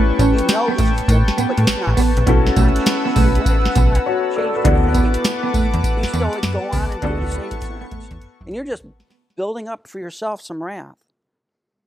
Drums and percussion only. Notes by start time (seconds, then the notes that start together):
0.19 kick, closed hi-hat, tambourine
0.38 closed hi-hat
0.49 snare, closed hi-hat, tambourine
0.78 kick, closed hi-hat, tambourine
0.98 closed hi-hat
1.08 kick, closed hi-hat, tambourine
1.28 snare
1.38 closed hi-hat, tambourine
1.58 closed hi-hat
1.67 snare, closed hi-hat, tambourine
1.97 kick, open hi-hat, tambourine
2.17 closed hi-hat
2.27 kick, closed hi-hat
2.47 snare
2.56 kick, closed hi-hat, tambourine
2.76 closed hi-hat
2.86 snare, closed hi-hat, tambourine
3.16 kick, open hi-hat, tambourine
3.35 closed hi-hat
3.46 kick, closed hi-hat, tambourine
3.65 snare
3.75 kick, closed hi-hat, tambourine
3.95 closed hi-hat
4.65 kick, closed hi-hat
4.94 kick, closed hi-hat, tambourine
5.14 closed hi-hat
5.24 snare, closed hi-hat, tambourine
5.54 kick, closed hi-hat, tambourine
5.74 closed hi-hat
5.83 kick, closed hi-hat, tambourine
6.03 snare
6.13 closed hi-hat, tambourine
6.33 closed hi-hat
6.43 snare, closed hi-hat, tambourine
6.73 kick, open hi-hat, tambourine
6.92 closed hi-hat
7.02 kick, closed hi-hat
7.22 kick
7.32 closed hi-hat
7.51 kick, closed hi-hat
7.62 kick, closed hi-hat
7.91 kick, closed hi-hat
8.11 kick, closed hi-hat
8.22 closed hi-hat
8.41 kick
8.51 kick, closed hi-hat
8.70 closed hi-hat
8.80 kick, closed hi-hat
9.00 snare
9.10 snare, open hi-hat
9.30 snare, closed hi-hat